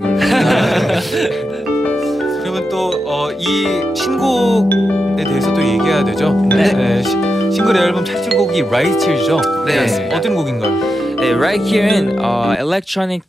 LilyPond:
<<
  \new Staff \with { instrumentName = "Celesta" } { \time 5/4 \key d \mixolydian \tempo 4 = 167 r4 fis'''8 r2. r8 | r4 fis'''8 r2. r8 | r4 d'''8 r2. r8 | r4 d'''8 r2. r8 |
r4 e'''8 r2. r8 | r4 e'''8 r2. r8 | r4 d'''8 r2. r8 | }
  \new Staff \with { instrumentName = "Grand piano" } { \time 5/4 \key d \mixolydian d''8 r8 a''8 r8 c''8 r4 d''8 r8 a'8 | d''8 r8 a''8 r8 c''8 r4 d''8 r8 a'8 | d''8 r8 fis''8 r8 b'8 r4 d''8 r8 g'8 | d''8 r8 fis''8 r8 b'8 r4 d''8 r8 g'8 |
d''8 r8 g''8 r8 b'8 e''8 r8 d''8 r8 g'8 | d''8 r8 g''8 r8 b'8 e''8 r8 d''8 r8 g'8 | c''8 r8 e''8 r8 a'8 d''8 r8 c''8 r8 g'8 | }
  \new Staff \with { instrumentName = "Marimba" } { \time 5/4 \key d \mixolydian r8 d'8 fis'8 r4. a'8 r4 d'8 | r8 d'8 fis'8 r4. a'8 r4 d'8 | r8 e'8 fis'8 r4. g'8 r4 e'8 | r8 e'8 fis'8 r4. g'8 r4 e'8 |
r8 e'8 g'8 r4. b'8 r4 e'8 | r8 e'8 g'8 r4. b'8 r4 e'8 | r8 d'8 e'8 r4. g'8 r4 d'8 | }
  \new Staff \with { instrumentName = "Harp" } { \time 5/4 \key d \mixolydian <a c'>4. a2~ a8 a4 | c'4. a2~ a8 a4 | b4. g2~ g8 g4 | b4. g2~ g8 g4 |
d'4. b2~ b8 b4 | d'4. b2~ b8 b4 | a4. g2~ g8 g4 | }
  \new Staff \with { instrumentName = "Bassoon" } { \clef bass \time 5/4 \key d \mixolydian d,1~ d,4~ | d,1~ d,4 | e,1~ e,4~ | e,1~ e,4 |
g,1~ g,4~ | g,1~ g,4 | c,1~ c,4 | }
>>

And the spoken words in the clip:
걸로. 그러면 또 어, 이 신곡에 대해서 또 얘기해야 되죠. 네. 시- 싱글 앨범 타이틀곡이 Right죠. 네. 어떤 곡인가요? 네, Right Here는 어, electronic